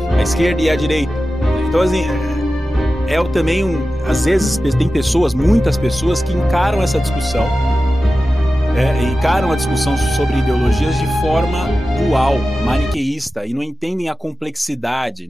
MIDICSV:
0, 0, Header, 1, 11, 480
1, 0, Start_track
1, 0, Key_signature, -3, "minor"
1, 0, Tempo, 659341
1, 79, Time_signature, 4, 2, 24, 8
1, 9421, End_track
2, 0, Start_track
2, 0, Title_t, "Violin section"
2, 0, Program_c, 0, 48
2, 0, Note_on_c, 0, 77, 76
2, 71, Note_on_c, 0, 72, 66
2, 76, Note_off_c, 0, 77, 0
2, 1029, Note_on_c, 0, 75, 60
2, 1035, Note_off_c, 0, 72, 0
2, 1513, Note_on_c, 0, 74, 62
2, 1514, Note_off_c, 0, 75, 0
2, 1987, Note_off_c, 0, 74, 0
2, 1997, Note_on_c, 0, 72, 54
2, 3438, Note_off_c, 0, 72, 0
2, 3915, Note_on_c, 0, 72, 70
2, 4848, Note_off_c, 0, 72, 0
2, 4878, Note_on_c, 0, 77, 80
2, 5839, Note_off_c, 0, 77, 0
2, 5850, Note_on_c, 0, 75, 64
2, 6315, Note_off_c, 0, 75, 0
2, 6326, Note_on_c, 0, 79, 75
2, 6682, Note_off_c, 0, 79, 0
2, 6688, Note_on_c, 0, 80, 66
2, 6803, Note_off_c, 0, 80, 0
2, 6811, Note_on_c, 0, 79, 78
2, 7760, Note_on_c, 0, 80, 86
2, 7765, Note_off_c, 0, 79, 0
2, 8230, Note_off_c, 0, 80, 0
2, 8246, Note_on_c, 0, 77, 81
2, 8478, Note_off_c, 0, 77, 0
2, 8494, Note_on_c, 0, 79, 69
2, 8605, Note_on_c, 0, 77, 76
2, 8607, Note_off_c, 0, 79, 0
2, 8718, Note_on_c, 0, 75, 86
2, 8720, Note_off_c, 0, 77, 0
2, 9421, Note_off_c, 0, 75, 0
2, 9421, End_track
3, 0, Start_track
3, 0, Title_t, "Violin section"
3, 0, Program_c, 1, 48
3, 83, Note_on_c, 1, 72, 61
3, 304, Note_off_c, 1, 72, 0
3, 556, Note_on_c, 1, 75, 39
3, 614, Note_off_c, 1, 75, 0
3, 790, Note_on_c, 1, 74, 43
3, 848, Note_off_c, 1, 74, 0
3, 1036, Note_on_c, 1, 72, 62
3, 1261, Note_off_c, 1, 72, 0
3, 1275, Note_on_c, 1, 74, 41
3, 1333, Note_off_c, 1, 74, 0
3, 1517, Note_on_c, 1, 75, 46
3, 1575, Note_off_c, 1, 75, 0
3, 1989, Note_on_c, 1, 72, 56
3, 2217, Note_off_c, 1, 72, 0
3, 2479, Note_on_c, 1, 75, 40
3, 2538, Note_off_c, 1, 75, 0
3, 2716, Note_on_c, 1, 74, 42
3, 2774, Note_off_c, 1, 74, 0
3, 2957, Note_on_c, 1, 72, 48
3, 3181, Note_off_c, 1, 72, 0
3, 3190, Note_on_c, 1, 74, 41
3, 3248, Note_off_c, 1, 74, 0
3, 3432, Note_on_c, 1, 75, 42
3, 3491, Note_off_c, 1, 75, 0
3, 3911, Note_on_c, 1, 72, 80
3, 4846, Note_off_c, 1, 72, 0
3, 4880, Note_on_c, 1, 77, 99
3, 5839, Note_off_c, 1, 77, 0
3, 5851, Note_on_c, 1, 75, 74
3, 6323, Note_on_c, 1, 79, 85
3, 6325, Note_off_c, 1, 75, 0
3, 6681, Note_off_c, 1, 79, 0
3, 6695, Note_on_c, 1, 80, 86
3, 6796, Note_on_c, 1, 79, 111
3, 6805, Note_off_c, 1, 80, 0
3, 7757, Note_off_c, 1, 79, 0
3, 7772, Note_on_c, 1, 80, 95
3, 8237, Note_on_c, 1, 77, 94
3, 8246, Note_off_c, 1, 80, 0
3, 8473, Note_off_c, 1, 77, 0
3, 8491, Note_on_c, 1, 79, 80
3, 8605, Note_off_c, 1, 79, 0
3, 8622, Note_on_c, 1, 77, 82
3, 8729, Note_off_c, 1, 77, 0
3, 8737, Note_on_c, 1, 75, 106
3, 9421, Note_off_c, 1, 75, 0
3, 9421, End_track
4, 0, Start_track
4, 0, Title_t, "Grand piano"
4, 0, Program_c, 2, 0
4, 0, Control_c, 2, 64, 127
4, 0, Note_on_c, 2, 72, 50
4, 94, Control_c, 2, 64, 0
4, 209, Control_c, 2, 64, 127
4, 1005, Note_off_c, 2, 72, 0
4, 2958, Note_on_c, 2, 70, 36
4, 3890, Note_off_c, 2, 70, 0
4, 3933, Control_c, 2, 64, 0
4, 4064, Control_c, 2, 64, 127
4, 4643, Note_on_c, 2, 77, 46
4, 5378, Note_on_c, 2, 82, 50
4, 5385, Note_on_c, 2, 70, 42
4, 5853, Control_c, 2, 64, 0
4, 5956, Control_c, 2, 64, 127
4, 6052, Note_off_c, 2, 77, 0
4, 6095, Note_on_c, 2, 86, 52
4, 6780, Note_off_c, 2, 82, 0
4, 6783, Note_off_c, 2, 70, 0
4, 7498, Note_off_c, 2, 86, 0
4, 7774, Control_c, 2, 64, 0
4, 7879, Control_c, 2, 64, 127
4, 9421, End_track
5, 0, Start_track
5, 0, Title_t, "Ambient pad"
5, 0, Program_c, 3, 92
5, 0, Note_on_c, 3, 53, 62
5, 0, Note_on_c, 3, 69, 56
5, 71, Note_on_c, 3, 51, 58
5, 71, Note_on_c, 3, 60, 57
5, 72, Note_on_c, 3, 67, 55
5, 74, Note_on_c, 3, 72, 58
5, 77, Note_off_c, 3, 53, 0
5, 79, Note_off_c, 3, 69, 0
5, 3886, Note_off_c, 3, 60, 0
5, 3903, Note_off_c, 3, 51, 0
5, 3903, Note_off_c, 3, 67, 0
5, 3909, Note_on_c, 3, 60, 67
5, 3912, Note_on_c, 3, 51, 62
5, 3912, Note_on_c, 3, 67, 61
5, 3915, Note_on_c, 3, 74, 65
5, 3917, Note_off_c, 3, 72, 0
5, 5805, Note_off_c, 3, 60, 0
5, 5808, Note_off_c, 3, 74, 0
5, 5843, Note_on_c, 3, 58, 65
5, 5848, Note_on_c, 3, 75, 62
5, 7726, Note_off_c, 3, 51, 0
5, 7726, Note_off_c, 3, 67, 0
5, 7761, Note_off_c, 3, 58, 0
5, 7764, Note_off_c, 3, 75, 0
5, 7766, Note_on_c, 3, 72, 64
5, 7771, Note_on_c, 3, 68, 65
5, 7772, Note_on_c, 3, 51, 63
5, 7773, Note_on_c, 3, 60, 60
5, 9421, Note_off_c, 3, 51, 0
5, 9421, Note_off_c, 3, 60, 0
5, 9421, Note_off_c, 3, 68, 0
5, 9421, Note_off_c, 3, 72, 0
5, 9421, End_track
6, 0, Start_track
6, 0, Title_t, "Viola section"
6, 0, Program_c, 4, 48
6, 73, Note_on_c, 4, 63, 66
6, 77, Note_on_c, 4, 67, 73
6, 299, Note_off_c, 4, 63, 0
6, 301, Note_off_c, 4, 67, 0
6, 549, Note_on_c, 4, 72, 46
6, 553, Note_on_c, 4, 67, 45
6, 607, Note_off_c, 4, 72, 0
6, 611, Note_off_c, 4, 67, 0
6, 793, Note_on_c, 4, 67, 45
6, 852, Note_off_c, 4, 67, 0
6, 1032, Note_on_c, 4, 63, 67
6, 1033, Note_on_c, 4, 67, 59
6, 1259, Note_off_c, 4, 63, 0
6, 1259, Note_off_c, 4, 67, 0
6, 1274, Note_on_c, 4, 67, 42
6, 1333, Note_off_c, 4, 67, 0
6, 1514, Note_on_c, 4, 67, 44
6, 1514, Note_on_c, 4, 72, 51
6, 1572, Note_off_c, 4, 67, 0
6, 1573, Note_off_c, 4, 72, 0
6, 1988, Note_on_c, 4, 63, 52
6, 1990, Note_on_c, 4, 67, 64
6, 2217, Note_off_c, 4, 63, 0
6, 2217, Note_off_c, 4, 67, 0
6, 2480, Note_on_c, 4, 72, 45
6, 2482, Note_on_c, 4, 67, 35
6, 2539, Note_off_c, 4, 72, 0
6, 2541, Note_off_c, 4, 67, 0
6, 2719, Note_on_c, 4, 67, 41
6, 2722, Note_off_c, 4, 67, 0
6, 2722, Note_on_c, 4, 67, 41
6, 2780, Note_off_c, 4, 67, 0
6, 2951, Note_on_c, 4, 63, 60
6, 2952, Note_on_c, 4, 67, 62
6, 3178, Note_off_c, 4, 63, 0
6, 3179, Note_off_c, 4, 67, 0
6, 3193, Note_on_c, 4, 67, 36
6, 3252, Note_off_c, 4, 67, 0
6, 3434, Note_on_c, 4, 72, 39
6, 3436, Note_on_c, 4, 67, 41
6, 3493, Note_off_c, 4, 72, 0
6, 3495, Note_off_c, 4, 67, 0
6, 3923, Note_on_c, 4, 55, 55
6, 3927, Note_on_c, 4, 63, 57
6, 3981, Note_off_c, 4, 55, 0
6, 3985, Note_off_c, 4, 63, 0
6, 4164, Note_on_c, 4, 63, 47
6, 4166, Note_on_c, 4, 55, 50
6, 4222, Note_off_c, 4, 63, 0
6, 4224, Note_off_c, 4, 55, 0
6, 4404, Note_on_c, 4, 63, 52
6, 4407, Note_on_c, 4, 55, 55
6, 4462, Note_off_c, 4, 63, 0
6, 4466, Note_off_c, 4, 55, 0
6, 4648, Note_on_c, 4, 55, 49
6, 4651, Note_on_c, 4, 63, 50
6, 4706, Note_off_c, 4, 55, 0
6, 4709, Note_off_c, 4, 63, 0
6, 4883, Note_on_c, 4, 63, 53
6, 4884, Note_on_c, 4, 55, 55
6, 4941, Note_off_c, 4, 63, 0
6, 4942, Note_off_c, 4, 55, 0
6, 5125, Note_on_c, 4, 63, 45
6, 5128, Note_on_c, 4, 55, 48
6, 5183, Note_off_c, 4, 63, 0
6, 5186, Note_off_c, 4, 55, 0
6, 5362, Note_on_c, 4, 55, 48
6, 5362, Note_on_c, 4, 63, 49
6, 5420, Note_off_c, 4, 55, 0
6, 5421, Note_off_c, 4, 63, 0
6, 5601, Note_on_c, 4, 63, 50
6, 5602, Note_on_c, 4, 55, 52
6, 5659, Note_off_c, 4, 63, 0
6, 5660, Note_off_c, 4, 55, 0
6, 5836, Note_on_c, 4, 63, 58
6, 5837, Note_on_c, 4, 55, 57
6, 5894, Note_off_c, 4, 63, 0
6, 5895, Note_off_c, 4, 55, 0
6, 6084, Note_on_c, 4, 55, 47
6, 6085, Note_on_c, 4, 63, 52
6, 6142, Note_off_c, 4, 55, 0
6, 6143, Note_off_c, 4, 63, 0
6, 6312, Note_on_c, 4, 55, 56
6, 6314, Note_on_c, 4, 63, 52
6, 6370, Note_off_c, 4, 55, 0
6, 6373, Note_off_c, 4, 63, 0
6, 6553, Note_on_c, 4, 63, 51
6, 6556, Note_on_c, 4, 55, 54
6, 6611, Note_off_c, 4, 63, 0
6, 6614, Note_off_c, 4, 55, 0
6, 6794, Note_on_c, 4, 63, 55
6, 6796, Note_on_c, 4, 55, 62
6, 6852, Note_off_c, 4, 63, 0
6, 6854, Note_off_c, 4, 55, 0
6, 7034, Note_on_c, 4, 63, 56
6, 7035, Note_on_c, 4, 55, 54
6, 7092, Note_off_c, 4, 63, 0
6, 7093, Note_off_c, 4, 55, 0
6, 7275, Note_on_c, 4, 55, 57
6, 7275, Note_on_c, 4, 63, 53
6, 7333, Note_off_c, 4, 55, 0
6, 7334, Note_off_c, 4, 63, 0
6, 7513, Note_on_c, 4, 55, 59
6, 7515, Note_on_c, 4, 63, 53
6, 7571, Note_off_c, 4, 55, 0
6, 7573, Note_off_c, 4, 63, 0
6, 7752, Note_on_c, 4, 56, 64
6, 7753, Note_on_c, 4, 68, 66
6, 7810, Note_off_c, 4, 56, 0
6, 7812, Note_off_c, 4, 68, 0
6, 7997, Note_on_c, 4, 68, 57
6, 8000, Note_on_c, 4, 56, 54
6, 8056, Note_off_c, 4, 68, 0
6, 8058, Note_off_c, 4, 56, 0
6, 8238, Note_on_c, 4, 56, 59
6, 8238, Note_on_c, 4, 68, 59
6, 8296, Note_off_c, 4, 56, 0
6, 8296, Note_off_c, 4, 68, 0
6, 8482, Note_on_c, 4, 56, 59
6, 8483, Note_on_c, 4, 68, 61
6, 8540, Note_off_c, 4, 56, 0
6, 8541, Note_off_c, 4, 68, 0
6, 8722, Note_on_c, 4, 56, 65
6, 8724, Note_on_c, 4, 68, 59
6, 8781, Note_off_c, 4, 56, 0
6, 8782, Note_off_c, 4, 68, 0
6, 8952, Note_on_c, 4, 56, 55
6, 8952, Note_on_c, 4, 68, 54
6, 9010, Note_off_c, 4, 56, 0
6, 9010, Note_off_c, 4, 68, 0
6, 9192, Note_on_c, 4, 56, 53
6, 9193, Note_on_c, 4, 68, 56
6, 9250, Note_off_c, 4, 56, 0
6, 9252, Note_off_c, 4, 68, 0
6, 9421, End_track
7, 0, Start_track
7, 0, Title_t, "French horn section"
7, 0, Program_c, 5, 60
7, 57, Note_on_c, 5, 60, 78
7, 1009, Note_off_c, 5, 60, 0
7, 1033, Note_on_c, 5, 63, 80
7, 1505, Note_on_c, 5, 62, 76
7, 1516, Note_off_c, 5, 63, 0
7, 1863, Note_off_c, 5, 62, 0
7, 1987, Note_on_c, 5, 60, 65
7, 3404, Note_off_c, 5, 60, 0
7, 3911, Note_on_c, 5, 74, 64
7, 3914, Note_on_c, 5, 51, 69
7, 5806, Note_off_c, 5, 74, 0
7, 5847, Note_on_c, 5, 63, 71
7, 7728, Note_off_c, 5, 51, 0
7, 7775, Note_on_c, 5, 56, 71
7, 9421, Note_off_c, 5, 56, 0
7, 9421, Note_off_c, 5, 63, 0
7, 9421, End_track
8, 0, Start_track
8, 0, Title_t, "Cello section"
8, 0, Program_c, 6, 48
8, 73, Note_on_c, 6, 48, 69
8, 131, Note_off_c, 6, 48, 0
8, 554, Note_on_c, 6, 48, 54
8, 612, Note_off_c, 6, 48, 0
8, 793, Note_on_c, 6, 48, 51
8, 851, Note_off_c, 6, 48, 0
8, 1028, Note_on_c, 6, 48, 67
8, 1087, Note_off_c, 6, 48, 0
8, 1268, Note_on_c, 6, 48, 42
8, 1326, Note_off_c, 6, 48, 0
8, 1516, Note_on_c, 6, 48, 44
8, 1574, Note_off_c, 6, 48, 0
8, 1997, Note_on_c, 6, 48, 59
8, 2055, Note_off_c, 6, 48, 0
8, 2485, Note_on_c, 6, 48, 43
8, 2543, Note_off_c, 6, 48, 0
8, 2720, Note_on_c, 6, 48, 43
8, 2778, Note_off_c, 6, 48, 0
8, 2962, Note_on_c, 6, 48, 58
8, 3021, Note_off_c, 6, 48, 0
8, 3197, Note_on_c, 6, 48, 39
8, 3255, Note_off_c, 6, 48, 0
8, 3440, Note_on_c, 6, 48, 38
8, 3498, Note_off_c, 6, 48, 0
8, 3921, Note_on_c, 6, 48, 65
8, 4343, Note_off_c, 6, 48, 0
8, 4407, Note_on_c, 6, 48, 73
8, 4827, Note_off_c, 6, 48, 0
8, 4882, Note_on_c, 6, 48, 64
8, 5304, Note_off_c, 6, 48, 0
8, 5369, Note_on_c, 6, 48, 61
8, 5788, Note_off_c, 6, 48, 0
8, 5841, Note_on_c, 6, 48, 66
8, 6264, Note_off_c, 6, 48, 0
8, 6323, Note_on_c, 6, 48, 72
8, 6744, Note_off_c, 6, 48, 0
8, 6805, Note_on_c, 6, 48, 71
8, 7226, Note_off_c, 6, 48, 0
8, 7286, Note_on_c, 6, 48, 67
8, 7706, Note_off_c, 6, 48, 0
8, 7766, Note_on_c, 6, 48, 70
8, 8186, Note_off_c, 6, 48, 0
8, 8241, Note_on_c, 6, 48, 76
8, 8664, Note_off_c, 6, 48, 0
8, 8723, Note_on_c, 6, 48, 73
8, 9145, Note_off_c, 6, 48, 0
8, 9205, Note_on_c, 6, 48, 63
8, 9421, Note_off_c, 6, 48, 0
8, 9421, End_track
9, 0, Start_track
9, 0, Title_t, "Double bass section"
9, 0, Program_c, 7, 48
9, 3923, Note_on_c, 7, 36, 62
9, 4344, Note_off_c, 7, 36, 0
9, 4405, Note_on_c, 7, 36, 65
9, 4825, Note_off_c, 7, 36, 0
9, 4885, Note_on_c, 7, 36, 64
9, 5306, Note_off_c, 7, 36, 0
9, 5362, Note_on_c, 7, 36, 66
9, 5784, Note_off_c, 7, 36, 0
9, 5842, Note_on_c, 7, 36, 59
9, 6264, Note_off_c, 7, 36, 0
9, 6323, Note_on_c, 7, 36, 63
9, 6745, Note_off_c, 7, 36, 0
9, 6802, Note_on_c, 7, 36, 73
9, 7224, Note_off_c, 7, 36, 0
9, 7288, Note_on_c, 7, 36, 73
9, 7707, Note_off_c, 7, 36, 0
9, 7767, Note_on_c, 7, 36, 72
9, 8187, Note_off_c, 7, 36, 0
9, 8247, Note_on_c, 7, 36, 74
9, 8667, Note_off_c, 7, 36, 0
9, 8725, Note_on_c, 7, 36, 71
9, 9146, Note_off_c, 7, 36, 0
9, 9207, Note_on_c, 7, 36, 74
9, 9421, Note_off_c, 7, 36, 0
9, 9421, End_track
10, 0, Start_track
10, 0, Title_t, "Sub bass"
10, 0, Program_c, 8, 38
10, 74, Note_on_c, 8, 36, 68
10, 3888, Note_off_c, 8, 36, 0
10, 3925, Note_on_c, 8, 36, 69
10, 7733, Note_off_c, 8, 36, 0
10, 7766, Note_on_c, 8, 36, 67
10, 9421, Note_off_c, 8, 36, 0
10, 9421, End_track
11, 0, Start_track
11, 0, Title_t, "Taiko and cinematic ensemble drums"
11, 74, Note_on_c, 9, 41, 90
11, 147, Note_off_c, 9, 41, 0
11, 1030, Note_on_c, 9, 41, 83
11, 1102, Note_off_c, 9, 41, 0
11, 1995, Note_on_c, 9, 41, 91
11, 2068, Note_off_c, 9, 41, 0
11, 2960, Note_on_c, 9, 41, 81
11, 3033, Note_off_c, 9, 41, 0
11, 3204, Note_on_c, 9, 48, 71
11, 3276, Note_off_c, 9, 48, 0
11, 3439, Note_on_c, 9, 47, 79
11, 3512, Note_off_c, 9, 47, 0
11, 3682, Note_on_c, 9, 43, 89
11, 3755, Note_off_c, 9, 43, 0
11, 3924, Note_on_c, 9, 41, 101
11, 3997, Note_off_c, 9, 41, 0
11, 4644, Note_on_c, 9, 41, 78
11, 4717, Note_off_c, 9, 41, 0
11, 4888, Note_on_c, 9, 43, 62
11, 4961, Note_off_c, 9, 43, 0
11, 5364, Note_on_c, 9, 41, 84
11, 5437, Note_off_c, 9, 41, 0
11, 5847, Note_on_c, 9, 41, 96
11, 5920, Note_off_c, 9, 41, 0
11, 6564, Note_on_c, 9, 41, 74
11, 6637, Note_off_c, 9, 41, 0
11, 7284, Note_on_c, 9, 41, 77
11, 7357, Note_off_c, 9, 41, 0
11, 7764, Note_on_c, 9, 41, 101
11, 7836, Note_off_c, 9, 41, 0
11, 8486, Note_on_c, 9, 41, 83
11, 8559, Note_off_c, 9, 41, 0
11, 9207, Note_on_c, 9, 41, 77
11, 9280, Note_off_c, 9, 41, 0
11, 9421, End_track
0, 0, End_of_file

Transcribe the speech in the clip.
a esquerda e a direita. Né? Então, assim, é, é também um. Às vezes, tem pessoas, muitas pessoas, que encaram essa discussão, é, encaram a discussão sobre ideologias de forma dual, maniqueísta, e não entendem a complexidade.